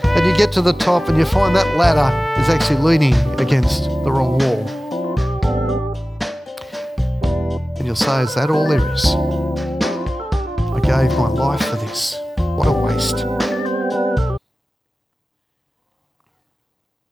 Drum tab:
HH |x-x-x-x-x-x-x-|x-x-x-x-x-----|x-x-x-x-x-x-x-|x-x-x-x-x-x-x-|
SD |------o-----o-|------o---o---|------o-o---o-|------o---o---|
T2 |--------------|------------o-|--------------|--------------|
FT |--------------|-------------o|--------------|--------------|
BD |o---------o---|o---------o---|o-----------o-|o-----------o-|

HH |x-x-x-x-x-x-x-|x-x-x-x-x-x-x-|x-x-x-x-x-x-x-|x-x-x-x-x-x-x-|
SD |------o-------|----o-o-------|--o---o-o-----|------o-------|
T2 |--------------|--------------|--------------|--------------|
FT |--------------|--------------|--------------|--------------|
BD |o-----------o-|o-------o-o-o-|o-----------o-|o-----------o-|